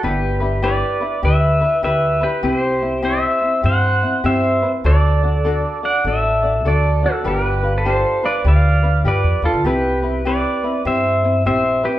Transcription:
0.03 upright bass G1, ukulele D4 E4 G4 B4, pedal steel guitar G4 B4
0.40 ukulele D4 E4 B4
0.62 ukulele D4 E4 G4 B4, pedal steel guitar B4 D5
1.00 ukulele D4 E4 B4
1.23 upright bass D2, ukulele D4 E4 G4 B4, pedal steel guitar B4 E5
1.61 ukulele D4 E4 B4
1.83 upright bass D2, ukulele D4 E4 G4 B4, pedal steel guitar B4 E5
2.21 ukulele D4 E4 B4, pedal steel guitar G4 B4
2.43 upright bass C2, ukulele C4 E4 G4, pedal steel guitar G4 B4
2.56 pedal steel guitar C5
2.82 ukulele C4 E4
3.02 ukulele C4 E4 G4, pedal steel guitar C5 E5
3.42 ukulele C4 E4
3.63 upright bass G2, ukulele C4 E4 G4, pedal steel guitar C5 F#5
4.03 ukulele C4 E4
4.24 upright bass G2, ukulele C4 E4 G4, pedal steel guitar C5 E5
4.62 ukulele C4 E4 B4
4.84 upright bass D2, ukulele D4 F#4 A4 D5, pedal steel guitar A4 D5
5.23 ukulele D4 F#4 D5
5.45 ukulele D4 F#4 A4 D5
5.83 ukulele D4 F#4 D5, pedal steel guitar D5 F#5
6.05 upright bass A1, ukulele D4 F#4 A4 D5, pedal steel guitar A4 E5
6.43 ukulele D4 F#4 D5
6.65 upright bass D2, ukulele D4 F#4 A4 D5, pedal steel guitar A4 D5
7.03 ukulele D4 F#4 D5, pedal steel guitar F#4 A4
7.24 upright bass G1, ukulele D4 F4 G4 B4, pedal steel guitar G4 A#4
7.45 pedal steel guitar B4
7.63 ukulele D4 F4 B4
7.78 pedal steel guitar A4 B4
7.85 ukulele D4 F4 G4, pedal steel guitar C5
8.23 ukulele D4 F4 B4, pedal steel guitar B4 D5
8.45 upright bass D2, ukulele D4 F4 G4 B4, pedal steel guitar D5 F5
8.83 ukulele D4 F4 B4
9.04 upright bass G2, ukulele D4 F4 G4 B4, pedal steel guitar B4 D5
9.24 upright bass F2
9.42 upright bass E2, ukulele D4 F4 B4, pedal steel guitar F4 A4
9.53 upright bass D2
9.64 upright bass C2, ukulele C4 E4 G4 B4, pedal steel guitar G4 B4
10.03 ukulele C4 E4 B4
10.25 ukulele C4 E4 G4 B4, pedal steel guitar B4 D5
10.63 ukulele C4 E4 B4
10.85 upright bass G2, ukulele C4 E4 G4, pedal steel guitar C5 E5
11.24 ukulele C4 E4
11.45 upright bass A#1, ukulele C4 E4 G4, pedal steel guitar C5 E5
11.83 ukulele C4 E4 B4, pedal steel guitar G4 B4

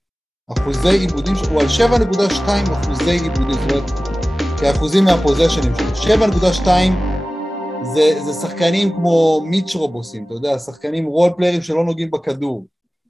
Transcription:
0.56 detuned saw bass G1, synth drone G3 D4 G4, felt piano G4, ambient pad C5, kick, closed hi-hat
0.74 felt piano G4, closed hi-hat, cabasa
0.83 snare
0.87 ambient pad F5
0.91 wobble bass G1, felt piano A#4, snare, closed hi-hat
1.00 closed hi-hat
1.05 felt piano G4, ambient pad A#5, kick, closed hi-hat, cabasa
1.18 closed hi-hat, cabasa
1.26 felt piano G4, closed hi-hat
1.35 closed hi-hat
1.44 detuned saw bass D2, felt piano A#4, kick, closed hi-hat, cabasa
1.61 felt piano G4, snare, closed hi-hat
1.70 cabasa
1.78 detuned saw bass G1, felt piano G4, closed hi-hat, cabasa
1.87 snare
1.96 synth drone D#3 A#3 F4, felt piano A#4, kick, closed hi-hat
2.13 felt piano G4, closed hi-hat, cabasa
2.22 snare
2.31 detuned saw bass C2, felt piano G4, snare, closed hi-hat
2.40 closed hi-hat
2.48 felt piano A#4, open hi-hat, cabasa
2.57 snare, closed hi-hat, cabasa
2.66 felt piano G4, closed hi-hat
2.74 closed hi-hat
2.83 felt piano G4, kick, closed hi-hat, cabasa
3.00 felt piano A#4, snare, closed hi-hat
3.09 kick, snare, cabasa
3.18 felt piano G4, closed hi-hat, cabasa
3.35 detuned saw bass G#1, synth drone G#3 D#4 A#4, felt piano G4, kick, closed hi-hat
3.53 felt piano A#4, closed hi-hat, cabasa
3.62 snare
3.70 wobble bass G#1, felt piano G4, snare, closed hi-hat
3.79 closed hi-hat
3.88 felt piano G4, kick, closed hi-hat, cabasa
3.97 closed hi-hat, cabasa
4.05 felt piano A#4, closed hi-hat
4.14 closed hi-hat
4.23 detuned saw bass D#2, felt piano G4, kick, closed hi-hat, cabasa
4.40 felt piano G4, snare, closed hi-hat
4.49 cabasa
4.57 detuned saw bass G#1, felt piano A#4, closed hi-hat, cabasa
4.66 snare
4.75 synth drone A#3 C4 D4, felt piano G4, ambient pad D5, kick, closed hi-hat
4.81 ambient pad G5
4.92 felt piano G4, closed hi-hat, cabasa
5.01 snare
5.10 wobble bass A#1, felt piano A#4, ambient pad C6, snare, closed hi-hat
5.19 closed hi-hat
5.27 felt piano G4, open hi-hat, cabasa
5.36 snare, closed hi-hat, cabasa
5.45 felt piano G4, closed hi-hat
5.54 closed hi-hat
5.62 felt piano A#4, kick, closed hi-hat, cabasa
5.80 felt piano G#4, snare, closed hi-hat
5.88 kick, snare, cabasa
5.97 felt piano G4, closed hi-hat, cabasa
6.15 detuned saw bass G1, synth drone G3 D4 G4, felt piano G4, ambient pad C5, kick, snare
6.20 ambient pad F5
6.25 ambient pad A#5
6.32 detuned saw bass G1, felt piano G4, kick, crash

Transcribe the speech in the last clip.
אחוזי איבודים, הוא על 7.2 אחוזי איבודים, זאת אומרת, כאחוזים מה possessions שלו. 7.2 זה, זה שחקנים כמו מיץ' רובינסונים, אתה יודע, שחקנים role player ים שלא נוגעים בכדור.